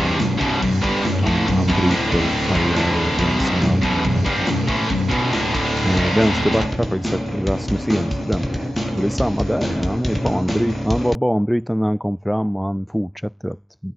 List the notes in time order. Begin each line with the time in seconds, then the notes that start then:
Already playing: C2 G2 C3
0.00 C1
0.17 B0 B1 F#2, snare, crash
0.37 B0 B1 F#2 B2, kick, crash
0.59 B0 B1 F#2, kick, crash
0.81 G1 G2 D3 G3, kick, crash
1.03 B0 B1 F#2, snare, crash
1.26 A1 A2 E3 A3, kick, crash
1.47 B0 B1 F#2, kick, crash
1.68 B0 B1 F#2 B2, kick, crash
1.88 D1 D2 A2 D3, snare, crash
2.10 D1 D2 A2 D3, kick, crash
2.34 crash
2.54 C1 C2 G2 C3, kick, crash
2.76 D1 D2 A2 D3, snare, crash
2.97 crash
3.17 B0 B1 F#2 B2, kick, crash
3.39 C1 C2 G2 C3, kick, crash
3.60 B0 B1 F#2, snare, crash
3.82 B0 B1 F#2 B2, kick, crash
4.03 B0 B1 F#2, kick, crash
4.25 G1 G2 D3 G3, kick, crash
4.46 B0 B1 F#2, snare, crash
4.67 A1 A2 E3 A3, kick, crash
4.89 B0 B1 F#2, kick, crash
5.09 B0 B1 F#2 B2, kick, crash
5.32 D1 D2 A2 D3, snare, crash
5.53 D1 D2 A2 D3, kick, crash
5.77 crash
5.95 C1 C2 G2 C3, kick, crash
6.16 D1 D2 A2 D3, snare
6.40 mid tom
6.51 snare
6.61 B0, kick, open hi-hat
6.72 kick
6.83 kick, open hi-hat
7.04 B0, snare, open hi-hat
7.24 B0, open hi-hat
7.46 B0, kick, open hi-hat
7.68 B0, kick, open hi-hat
7.88 F#1, snare, open hi-hat
8.11 kick, open hi-hat
8.32 B0, kick, open hi-hat
8.43 kick
8.54 kick, open hi-hat
8.75 B0, snare, open hi-hat
8.96 B0, open hi-hat
9.18 F#1, kick, open hi-hat
9.39 F#1, kick, open hi-hat
9.61 F1, snare, open hi-hat
9.83 kick, open hi-hat
10.05 B0, kick, open hi-hat
10.15 kick
10.26 kick, open hi-hat
10.46 B0, snare, open hi-hat
10.68 B0, open hi-hat
10.90 B0, kick, open hi-hat
11.12 B0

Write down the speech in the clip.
Han, han, han bryter barriärer och gränser med allting han håller på med. Liksom. Eh, vänsterback har faktiskt sagt Rasmus Enström. Och det är samma där. Han är banbrytande. Han var banbrytande när han kom fram och han fortsätter att